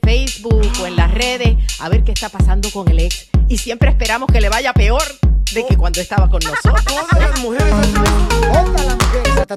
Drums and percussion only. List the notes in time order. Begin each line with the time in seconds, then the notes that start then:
0.04 kick
0.27 open hi-hat
0.51 kick
0.63 open hi-hat
0.74 open hi-hat
0.98 kick
1.22 open hi-hat
1.45 kick
1.69 open hi-hat
1.92 kick
2.16 open hi-hat
2.40 kick
2.63 open hi-hat
2.87 kick
2.99 open hi-hat
3.11 open hi-hat
3.34 kick
3.58 open hi-hat
3.82 kick
4.05 open hi-hat
4.29 kick
4.41 open hi-hat
4.52 open hi-hat
4.76 kick
5.00 open hi-hat
5.23 kick
5.47 open hi-hat
5.71 kick
5.94 open hi-hat
6.18 kick
6.41 open hi-hat
6.65 kick
6.77 open hi-hat
6.89 open hi-hat
7.12 kick
7.36 open hi-hat
7.59 kick, closed hi-hat, crash, ride
7.72 ride
7.83 cross-stick, open hi-hat, ride
7.95 closed hi-hat
8.06 kick, snare, clap, closed hi-hat, ride
8.19 open hi-hat
8.30 snare, open hi-hat, ride
8.43 cross-stick, snare, closed hi-hat
8.54 kick, closed hi-hat, ride
8.66 closed hi-hat
8.78 open hi-hat, ride
8.90 closed hi-hat
9.01 kick, snare, clap, closed hi-hat, ride
9.14 closed hi-hat
9.25 open hi-hat, ride
9.37 cross-stick, closed hi-hat